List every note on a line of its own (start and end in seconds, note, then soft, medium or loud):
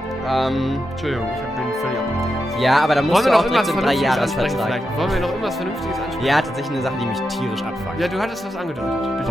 0.00 1.09 F1 soft
0.00 1.09 A3 soft
0.00 1.09 C4 soft
0.00 1.09 F4 soft
0.00 0.18 A4 soft
0.00 0.87 C5 medium
0.00 1.09 C5 soft
0.20 0.66 G4 soft
0.66 1.13 F4 soft
1.13 1.50 F1 soft
1.13 1.24 A3 soft
1.13 2.95 A3 soft
1.13 2.95 C4 soft
1.13 2.06 A4 medium
1.13 4.82 D5 soft
1.13 1.46 F5 medium
1.26 1.37 C4 soft
1.38 1.49 D4 soft
1.49 1.60 C4 soft
1.49 1.60 A5 soft
1.60 1.71 A3 soft
1.60 1.95 C6 medium
1.72 1.83 C4 soft
1.83 1.94 D4 soft
1.95 2.06 C4 soft
1.95 2.06 B5 soft
2.05 2.43 F1 soft
2.05 2.16 A3 soft
2.05 2.51 F4 soft
2.05 2.41 C6 medium
2.18 2.29 C4 soft
2.30 2.41 D4 soft
2.41 2.53 C4 soft
2.41 2.52 D6 soft
2.52 2.65 A3 soft
2.52 2.98 A4 soft
2.52 2.75 C6 medium
2.65 2.76 C4 soft
2.75 2.88 D4 soft
2.75 2.98 D6 medium
2.88 2.99 C4 soft
2.98 3.36 G1 soft
2.98 4.82 G3 soft
2.98 3.10 G3 soft
2.98 4.82 B3 soft
2.98 4.36 G4 soft
2.98 3.33 E6 medium
3.11 3.22 B3 soft
3.23 3.34 D4 soft
3.33 3.45 B3 soft
3.33 3.44 D6 medium
3.45 3.56 G3 soft
3.45 3.68 D6 medium
3.56 3.68 B3 soft
3.69 3.80 D4 soft
3.69 3.92 C6 medium
3.81 3.92 B3 soft
3.91 4.29 D2 soft
3.91 4.03 G3 soft
3.91 4.26 B5 medium
4.04 4.16 B3 soft
4.17 4.28 D4 soft
4.26 4.39 B3 soft
4.26 4.38 A5 soft
4.39 4.51 G3 soft
4.39 4.84 B4 soft
4.39 4.85 G5 medium
4.52 4.63 B3 soft
4.63 4.74 D4 soft
4.75 4.86 B3 soft
4.85 5.23 A1 soft
4.85 6.77 E3 soft
4.85 4.97 A3 soft
4.85 7.74 C4 soft
4.85 5.31 A4 soft
4.85 6.74 A4 soft
4.85 5.09 D5 medium
4.97 5.09 C4 soft
5.09 5.21 E4 soft
5.09 5.33 C5 soft
5.22 5.33 C4 soft
5.32 5.44 A3 soft
5.32 5.80 C4 soft
5.32 5.54 E5 medium
5.44 5.56 C4 soft
5.56 5.68 E4 soft
5.56 5.60 E5 soft
5.68 5.80 C4 soft
5.68 5.73 F5 soft
5.79 6.17 E1 soft
5.79 5.91 A3 soft
5.79 6.75 E4 soft
5.79 6.03 G5 medium
5.93 6.04 C4 soft
6.05 6.16 E4 soft
6.05 6.16 F5 soft
6.16 6.29 C4 soft
6.16 6.21 E5 soft
6.28 6.40 A3 soft
6.28 6.36 D5 soft
6.40 6.53 C4 soft
6.52 6.65 E4 soft
6.52 6.77 C5 soft
6.66 6.78 C4 soft
6.76 7.17 G1 soft
6.76 8.53 G3 soft
6.76 6.90 G3 soft
6.76 8.49 G4 soft
6.76 7.77 C5 soft
6.76 7.27 A5 medium
6.92 7.04 C4 soft
7.05 7.16 E4 soft
7.18 7.29 C4 soft
7.28 7.41 G3 soft
7.28 8.53 G5 soft
7.41 7.54 C4 soft
7.55 7.67 E4 soft
7.66 7.79 C4 soft
7.79 8.18 G1 soft
7.79 7.91 G3 soft
7.79 8.57 B3 soft
7.79 8.57 D5 soft
7.92 8.04 B3 soft
8.04 8.16 D4 soft
8.16 8.28 B3 soft
8.29 8.41 G3 soft
8.40 8.53 B3 soft
8.52 8.65 D4 soft
8.66 8.77 B3 soft
8.76 9.16 C2 soft
8.76 9.17 C2 soft
8.76 9.00 G3 soft
8.76 9.00 C4 soft
8.76 8.99 E4 soft
8.76 9.21 E4 soft
8.76 9.21 C5 soft
8.76 9.21 E5 soft
8.76 9.00 G5 soft
8.76 9.30 G5 soft
9.00 9.24 G3 soft
9.00 9.23 C4 soft
9.00 9.23 E4 soft
9.00 9.24 G5 soft
9.23 9.30 C2 soft
9.23 9.30 G3 soft
9.23 9.30 C4 soft
9.23 9.30 D4 soft
9.23 9.30 E4 soft
9.23 9.30 B4 soft
9.23 9.30 D5 soft
9.23 9.30 G5 soft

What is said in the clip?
Ähm, Entschuldigung, ich hab, bin völlig abgekommen. ja, aber da musst Wollen du auch direkt so ansprechen Dreijahresvertrag. vielleicht? Wollen wir noch irgendwas Vernünftiges ansprechen? Ja, tatsächlich eine Sache, die mich tierisch abfuckt. Ja, du hattest was angedeutet. Bitte.